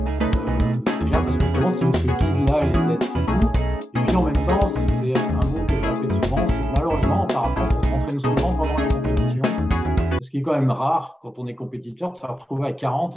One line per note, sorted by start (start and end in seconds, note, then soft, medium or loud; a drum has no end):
0.06 0.27 C#2 medium
0.06 0.20 A3 medium
0.06 0.19 D#4 medium
0.06 0.19 G#4 medium
0.06 open hi-hat medium
0.20 0.70 A3 loud
0.20 0.32 A3 soft
0.20 0.70 C#4 medium
0.20 0.32 D#4 medium
0.20 0.70 D#4 medium
0.20 0.32 G#4 medium
0.20 0.71 B4 loud
0.20 closed hi-hat soft
0.32 kick loud
0.32 closed hi-hat medium
0.47 0.61 B1 loud
0.47 0.58 A3 medium
0.47 0.59 D#4 medium
0.47 0.59 G#4 medium
0.47 closed hi-hat soft
0.59 0.80 B2 loud
0.59 0.75 A3 medium
0.59 0.73 D#4 medium
0.59 0.72 G#4 medium
0.59 kick medium
0.59 closed hi-hat medium
0.74 muted clean electric guitar stroke soft
0.74 closed hi-hat soft
0.86 1.05 A3 medium
0.86 1.13 A3 medium
0.86 1.12 C#4 medium
0.86 1.14 D#4 medium
0.86 1.00 D#4 medium
0.86 1.13 G#4 medium
0.86 0.99 G#4 medium
0.86 snare loud
0.86 closed hi-hat medium
1.01 1.11 D#2 medium
1.01 muted clean electric guitar stroke medium
1.01 closed hi-hat soft
1.13 1.24 E2 medium
1.13 1.46 B3 loud
1.13 1.46 C#4 medium
1.13 1.46 F#4 medium
1.13 1.46 G#4 loud
1.13 muted clean electric guitar stroke soft
1.13 kick medium
1.13 open hi-hat medium
1.27 1.37 D#2 medium
1.27 1.39 C#4 soft
1.27 1.39 E4 medium
1.27 1.40 G#4 medium
1.27 closed hi-hat soft
1.40 1.61 E2 loud
1.40 1.65 C#4 medium
1.40 1.65 E4 medium
1.40 1.65 G#4 loud
1.40 kick medium
1.40 closed hi-hat medium
1.54 1.94 B3 medium
1.54 1.94 C#4 medium
1.54 1.94 F#4 medium
1.54 1.61 G4 medium
1.61 1.97 G#4 loud
1.67 muted clean electric guitar stroke soft
1.67 closed hi-hat medium
1.81 1.91 E3 loud
1.81 1.93 C#4 medium
1.81 1.93 E4 medium
1.81 1.94 B4 medium
1.81 closed hi-hat soft
1.94 2.14 E2 medium
1.94 muted clean electric guitar stroke medium
1.94 snare loud
1.94 closed hi-hat medium
2.08 2.58 B3 medium
2.08 2.58 C#4 medium
2.08 2.58 F#4 medium
2.08 2.58 G#4 medium
2.08 muted clean electric guitar stroke soft
2.08 closed hi-hat soft
2.20 2.41 F#2 medium
2.20 2.35 C#4 medium
2.20 2.34 E4 medium
2.20 2.34 G#4 medium
2.20 kick medium
2.20 open hi-hat medium
2.35 2.46 C#4 soft
2.35 2.46 E4 medium
2.35 2.47 G#4 medium
2.35 closed hi-hat soft
2.47 kick loud
2.47 closed hi-hat medium
2.61 2.71 E2 loud
2.61 2.73 C#4 medium
2.61 2.73 E4 medium
2.61 2.74 G#4 medium
2.74 2.95 E3 medium
2.74 3.15 B3 medium
2.74 2.89 C#4 medium
2.74 3.15 C#4 medium
2.74 2.88 E4 medium
2.74 3.15 F#4 medium
2.74 3.15 G#4 loud
2.74 2.87 G#4 medium
2.74 kick medium
2.74 closed hi-hat medium
2.88 muted clean electric guitar stroke soft
2.88 closed hi-hat soft
3.01 muted clean electric guitar stroke soft
3.01 snare loud
3.01 closed hi-hat medium
3.15 3.25 E2 medium
3.15 3.27 C#4 medium
3.15 3.28 E4 medium
3.15 3.28 B4 medium
3.27 3.39 B1 loud
3.27 3.81 A3 loud
3.27 3.43 A3 medium
3.27 3.81 C#4 medium
3.27 3.81 D#4 medium
3.27 3.41 D#4 medium
3.27 3.82 G#4 loud
3.27 3.41 G#4 medium
3.27 open hi-hat medium
3.42 3.51 A#1 medium
3.42 muted clean electric guitar stroke soft
3.42 kick medium
3.42 closed hi-hat soft
3.54 3.75 B1 loud
3.54 3.79 A3 medium
3.54 3.80 D#4 medium
3.54 3.80 G#4 medium
3.54 kick loud
3.54 closed hi-hat medium
3.69 closed hi-hat soft
3.81 muted clean electric guitar stroke soft
3.81 closed hi-hat medium
3.95 4.05 B2 loud
3.95 4.35 A3 medium
3.95 4.07 A3 soft
3.95 4.35 C#4 medium
3.95 4.35 D#4 medium
3.95 4.07 D#4 medium
3.95 4.35 G#4 loud
3.95 4.08 A4 medium
3.95 closed hi-hat medium
4.08 4.28 B1 loud
4.08 muted clean electric guitar stroke soft
4.08 snare loud
4.08 closed hi-hat medium
4.22 muted clean electric guitar stroke soft
4.35 4.55 C#2 loud
4.35 4.49 A3 medium
4.35 4.48 D#4 medium
4.35 4.48 G#4 medium
4.35 kick medium
4.35 closed hi-hat medium
4.49 4.99 A3 loud
4.49 4.60 A3 soft
4.49 4.99 C#4 medium
4.49 4.99 D#4 medium
4.49 4.61 D#4 medium
4.49 4.61 G#4 medium
4.49 4.99 G#4 loud
4.49 closed hi-hat soft
4.61 muted clean electric guitar stroke soft
4.61 kick loud
4.61 closed hi-hat medium
4.76 4.90 B1 loud
4.76 4.87 A3 medium
4.76 4.88 D#4 medium
4.76 4.88 G#4 medium
4.88 5.09 B2 loud
4.88 5.03 A3 medium
4.88 5.02 D#4 medium
4.88 5.01 G#4 medium
4.88 kick medium
4.88 closed hi-hat medium
5.03 muted clean electric guitar stroke soft
5.03 closed hi-hat soft
5.15 5.65 A3 medium
5.15 5.34 A3 medium
5.15 5.65 C#4 medium
5.15 5.66 D#4 medium
5.15 5.29 D#4 medium
5.15 5.66 G#4 medium
5.15 5.28 G#4 medium
5.15 snare loud
5.15 closed hi-hat medium
5.29 5.39 D#2 medium
5.29 muted clean electric guitar stroke soft
5.42 5.53 E1 medium
5.42 muted clean electric guitar stroke soft
5.42 kick medium
5.42 open hi-hat medium
5.56 5.66 F1 medium
5.56 5.68 A3 soft
5.56 5.69 D#4 medium
5.56 5.69 G#4 medium
5.56 closed hi-hat soft
5.69 5.89 F#1 loud
5.69 5.93 C#4 medium
5.69 5.94 E4 medium
5.69 5.94 A4 medium
5.69 kick loud
5.69 closed hi-hat medium
5.83 6.22 A3 loud
5.83 6.22 C#4 medium
5.83 6.22 E4 medium
5.83 6.23 G#4 loud
5.83 closed hi-hat soft
5.95 muted clean electric guitar stroke soft
5.95 closed hi-hat medium
6.10 6.19 F#2 medium
6.10 6.21 C#4 soft
6.10 6.21 E4 medium
6.10 6.22 B4 medium
6.10 closed hi-hat soft
6.22 6.43 F#1 medium
6.22 muted clean electric guitar stroke soft
6.22 snare loud
6.22 closed hi-hat medium
6.36 6.86 A3 medium
6.36 6.86 C#4 medium
6.36 6.87 E4 medium
6.36 6.87 G#4 medium
6.36 muted clean electric guitar stroke soft
6.36 closed hi-hat soft
6.49 6.70 A1 medium
6.49 6.63 C#4 medium
6.49 6.62 E4 medium
6.49 6.62 A4 medium
6.49 kick medium
6.49 open hi-hat medium
6.63 6.75 C#4 soft
6.63 6.75 E4 medium
6.63 6.75 A4 medium
6.63 closed hi-hat soft
6.75 muted clean electric guitar stroke soft
6.75 kick loud
6.75 closed hi-hat loud
6.90 7.00 F#1 loud
6.90 7.01 C#4 medium
6.90 7.02 E4 medium
6.90 7.02 A4 medium
7.02 7.23 F#2 loud
7.02 7.44 A3 medium
7.02 7.18 C#4 medium
7.02 7.44 C#4 medium
7.02 7.16 E4 medium
7.02 7.44 E4 medium
7.02 7.44 G#4 loud
7.02 7.16 A4 medium
7.02 kick medium
7.02 closed hi-hat medium
7.17 muted clean electric guitar stroke soft
7.17 closed hi-hat soft
7.29 snare loud
7.29 closed hi-hat medium
7.43 7.54 B1 medium
7.43 7.55 C#4 medium
7.43 7.56 E4 medium
7.43 7.57 B4 medium
7.56 7.67 A1 medium
7.56 7.83 A3 medium
7.56 7.71 C#4 medium
7.56 7.83 C#4 medium
7.56 7.83 E4 medium
7.56 7.70 E4 medium
7.56 7.83 G#4 medium
7.56 7.69 A4 medium
7.56 open hi-hat medium
7.70 7.80 A#1 medium
7.70 muted clean electric guitar stroke soft
7.70 kick loud
7.70 closed hi-hat soft
7.83 8.04 B1 loud
7.83 8.08 A3 medium
7.83 8.08 D#4 medium
7.83 8.08 G#4 medium
7.83 kick loud
7.83 closed hi-hat medium
8.10 closed hi-hat medium
8.24 8.34 B2 loud
8.24 8.63 A3 medium
8.24 8.35 A3 medium
8.24 8.63 C#4 medium
8.24 8.63 D#4 medium
8.24 8.36 D#4 medium
8.24 8.64 G#4 loud
8.24 8.37 A4 medium
8.24 closed hi-hat medium
8.37 8.65 B1 medium
8.37 snare loud
8.37 closed hi-hat medium
8.51 muted clean electric guitar stroke soft
8.63 8.84 C#2 medium
8.63 8.77 A3 medium
8.63 8.77 D#4 medium
8.63 8.76 G#4 medium
8.63 open hi-hat medium
8.77 9.27 A3 loud
8.77 8.89 A3 medium
8.77 9.28 C#4 medium
8.77 8.84 D4 medium
8.77 8.89 D#4 medium
8.77 8.90 G#4 medium
8.77 9.28 G#4 loud
8.77 closed hi-hat soft
8.84 9.31 D#4 medium
8.90 muted clean electric guitar stroke soft
8.90 kick loud
8.90 closed hi-hat loud
9.04 9.19 B1 loud
9.04 9.16 A3 medium
9.04 9.16 D#4 medium
9.04 9.17 G#4 medium
9.17 9.38 B2 loud
9.17 9.32 A3 medium
9.17 9.31 D#4 medium
9.17 9.30 G#4 medium
9.17 kick medium
9.17 closed hi-hat medium
9.31 muted clean electric guitar stroke soft
9.31 closed hi-hat soft
9.43 9.70 A3 medium
9.43 9.63 A3 medium
9.43 9.69 C#4 medium
9.43 9.71 D#4 medium
9.43 9.58 D#4 medium
9.43 9.70 G#4 medium
9.43 9.57 G#4 loud
9.43 snare loud
9.43 closed hi-hat medium
9.58 9.68 D#2 medium
9.58 muted clean electric guitar stroke soft
9.58 closed hi-hat soft
9.70 9.81 E2 medium
9.70 10.03 B3 medium
9.70 10.03 C#4 medium
9.70 10.03 F#4 medium
9.70 10.03 G#4 loud
9.70 muted clean electric guitar stroke soft
9.70 kick medium
9.70 open hi-hat medium
9.85 9.95 D#2 medium
9.85 9.96 C#4 medium
9.85 9.97 E4 medium
9.85 9.97 G#4 medium
9.85 closed hi-hat soft
9.97 10.18 E2 loud
9.97 10.19 C#4 medium
9.97 10.19 E4 medium
9.97 10.19 G#4 medium
9.97 kick loud
9.97 closed hi-hat medium
10.11 10.19 B3 medium
10.11 10.19 C#4 medium
10.11 10.19 F#4 medium
10.11 10.19 B4 loud
10.11 closed hi-hat soft